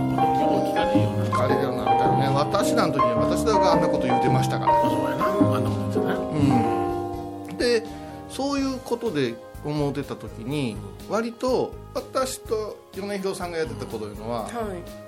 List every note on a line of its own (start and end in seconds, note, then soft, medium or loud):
0.00 0.31 C2 medium
0.00 0.31 C3 medium
0.00 0.17 A#4 medium
0.00 0.15 F5 medium
0.18 0.76 G5 medium
0.23 0.73 A#4 medium
0.39 0.78 A#3 soft
0.39 0.78 C4 soft
0.39 0.78 D4 soft
0.39 0.78 D#4 medium
0.76 1.29 C5 medium
0.76 1.33 G#5 medium
0.94 1.42 G#2 medium
1.32 1.37 C6 medium
1.36 1.41 D#5 medium
1.49 1.89 G#3 soft
1.49 1.89 A#3 soft
1.49 1.89 C4 soft
1.49 1.89 F#4 medium
1.49 1.60 C5 medium
1.49 1.58 G#5 medium
1.87 2.56 G5 loud
1.91 2.58 A#4 medium
2.05 2.54 C2 medium
2.60 3.00 A#3 soft
2.60 3.00 C4 soft
2.60 3.00 D4 soft
2.60 3.00 D#4 medium
2.99 3.51 D#5 medium
2.99 3.55 C6 loud
3.16 3.64 D2 medium
3.53 3.72 D5 medium
3.53 3.71 A#5 medium
3.71 4.11 F#3 soft
3.71 4.11 A#3 soft
3.71 4.11 C4 soft
3.71 4.11 D4 soft
3.71 4.12 D#4 medium
3.71 4.07 C5 medium
3.71 4.10 A5 medium
4.09 4.63 A#4 medium
4.09 4.67 G5 medium
4.27 4.76 C2 medium
4.67 5.19 D5 medium
4.67 5.18 A#5 medium
4.82 5.22 A#3 soft
4.82 5.22 C4 soft
4.82 5.22 D4 soft
4.82 5.23 D#4 medium
5.21 6.29 D#5 medium
5.21 6.28 C6 medium
5.40 5.88 G#2 medium
5.40 5.88 C4 medium
5.95 6.35 G#3 soft
5.95 6.35 A#3 soft
5.95 6.35 C4 soft
5.95 6.35 F#4 medium
6.39 10.17 G2 medium
6.47 10.21 G3 soft
6.47 10.19 G5 medium
6.55 10.25 A#3 soft
6.64 10.29 F4 medium